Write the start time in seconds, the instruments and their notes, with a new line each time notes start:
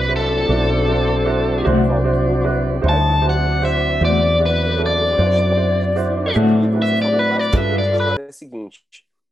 Already playing: fretless electric bass C2, tonewheel organ F#3 C4 D4, overdriven electric guitar B4
0.08 upright piano E4 F#4 C5
0.16 overdriven electric guitar A4
0.48 fretless electric bass B1, upright piano E4 F#4 D5
0.88 upright piano E4 F#4 C5
1.26 upright piano E4 F#4 C5
1.64 fretless electric bass C2, clean electric guitar D3 A3 C4 F#4, upright piano E4 F#4 C5
2.04 upright piano E4 F#4 C5
2.44 upright piano E4 F#4 B4
2.81 fretless electric bass D2, tonewheel organ G3 D#4 C#5, upright piano E4 F#4 C5
2.89 overdriven electric guitar A5
3.21 upright piano E4 F#4 C5
3.26 tonewheel organ F#3 C4 D4, overdriven electric guitar F#5
3.61 upright piano E4 F#4 C5, overdriven electric guitar E5
4.01 fretless electric bass E2, clean electric guitar D3 A3 C4 F#4, upright piano E4 F#4 C5, overdriven electric guitar D5
4.40 upright piano E4 F#4 D5
4.45 overdriven electric guitar B4
4.78 upright piano E4 F#4 A4
4.86 overdriven electric guitar D5
5.18 fretless electric bass F#2, upright piano E4 F#4 C5
5.57 upright piano E4 F#4 C5
5.96 upright piano E4 F#4 C5
6.34 fretless electric bass A2, clean electric guitar D3 A3 C4 F#4, upright piano E4 F#4 A4
6.73 upright piano E4 F#4 B4
6.82 overdriven electric guitar E5
7.02 overdriven electric guitar D5
7.13 upright piano E4 F#4 D5
7.19 overdriven electric guitar B4
7.39 overdriven electric guitar D5
7.52 fretless electric bass G2, clean electric guitar G3 D4 F4 B4, tonewheel organ G#3 F#4 C5, upright piano F4 A4 B4, kick, closed hi-hat
7.57 overdriven electric guitar E5
7.78 overdriven electric guitar D5
7.92 tonewheel organ G3 F4 B4, upright piano F4 A4 D5
8.00 overdriven electric guitar B4